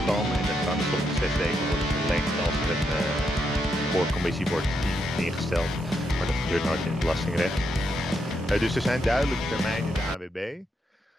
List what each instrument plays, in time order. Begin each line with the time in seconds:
Already playing: lead electric guitar G5
0.07 picked electric bass C#2, distorted electric guitar B2 F#3, lead electric guitar D#4 F#5, snare, crash
0.25 distorted electric guitar B2 F#3
0.35 distorted electric guitar B2 F#3, kick
0.43 picked electric bass D2, distorted electric guitar D3 A3 D4, kick, snare
0.62 picked electric bass D2, distorted electric guitar D3 A3, snare
0.71 distorted electric guitar D3 A3
0.79 picked electric bass D2, distorted electric guitar D3 A3 D4, snare
0.98 distorted electric guitar D3 A3, snare
1.07 distorted electric guitar D3 A3
1.16 picked electric bass D2, distorted electric guitar D3 A3 D4, kick, china
1.36 picked electric bass D2, kick
1.45 kick
1.53 picked electric bass D2, snare, china
1.72 picked electric bass D2, kick
1.81 kick
1.90 picked electric bass D2, kick, china
2.08 distorted electric guitar D3 A3 D4, kick
2.18 kick
2.27 picked electric bass D2, distorted electric guitar D3 A3, snare, china
2.31 distorted electric guitar D4
2.44 picked electric bass D2, distorted electric guitar D3 A3 D4, kick
2.55 kick
2.63 picked electric bass D2, distorted electric guitar D3 A3 D4, kick, china
2.82 picked electric bass D2, kick
2.91 kick
3.00 picked electric bass D2, snare, china
3.19 picked electric bass D2, kick
3.28 kick
3.37 picked electric bass D2, kick, china
3.54 distorted electric guitar D3 A3 D4, kick
3.64 kick
3.73 picked electric bass D2, distorted electric guitar D3 A3, snare, china
3.77 distorted electric guitar D4
3.91 picked electric bass D#2, distorted electric guitar D3 A3 D4, snare
4.10 picked electric bass E1, distorted electric guitar E2, kick, open hi-hat
4.28 picked electric bass E1, distorted electric guitar E2
4.46 picked electric bass G1, distorted electric guitar G2, snare, open hi-hat
4.64 picked electric bass E1, distorted electric guitar E2, kick
4.82 picked electric bass G1, distorted electric guitar G2, kick, open hi-hat
5.01 picked electric bass E1, distorted electric guitar E2
5.19 picked electric bass E1, distorted electric guitar E2, snare, open hi-hat
5.38 picked electric bass E1, distorted electric guitar E2
5.56 picked electric bass F#1, distorted electric guitar F#2, kick, open hi-hat
5.74 picked electric bass E1, distorted electric guitar E2
5.92 picked electric bass E1, distorted electric guitar E2, snare, open hi-hat
6.10 picked electric bass E1, distorted electric guitar E2, kick
6.29 picked electric bass B1, distorted electric guitar B2, kick, open hi-hat
6.46 picked electric bass E2, distorted electric guitar E3
6.65 picked electric bass F#1, distorted electric guitar F#2, snare, open hi-hat
6.83 picked electric bass E1, distorted electric guitar E2
7.01 picked electric bass E1, distorted electric guitar E2, kick, open hi-hat
7.20 picked electric bass E1, distorted electric guitar E2
7.38 picked electric bass G1, distorted electric guitar G2, snare, open hi-hat
7.56 picked electric bass E1, distorted electric guitar E2, kick
7.75 picked electric bass G1, distorted electric guitar G2, kick, open hi-hat
7.94 picked electric bass E1, distorted electric guitar E2
8.12 picked electric bass E1, distorted electric guitar E2, snare, open hi-hat
8.30 picked electric bass E1, distorted electric guitar E2
8.49 picked electric bass F#1, distorted electric guitar F#2, kick, open hi-hat
8.67 picked electric bass E1, distorted electric guitar E2
8.85 picked electric bass E1, distorted electric guitar E2, snare, open hi-hat
9.04 picked electric bass E1, distorted electric guitar E2, kick
9.21 picked electric bass B1, distorted electric guitar B2, kick, open hi-hat
9.40 picked electric bass E2, distorted electric guitar E3
9.58 picked electric bass F#1, distorted electric guitar F#2, snare, open hi-hat
9.77 picked electric bass E1, distorted electric guitar E2
9.96 picked electric bass E1, distorted electric guitar E2, kick, open hi-hat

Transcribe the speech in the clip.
komen. En dat kan soms zes weken worden verlengd als er een uh, hoorcommissie wordt in, ingesteld. Maar dat gebeurt nooit in het belastingrecht. Uh, dus er zijn duidelijke termijnen in de AWB.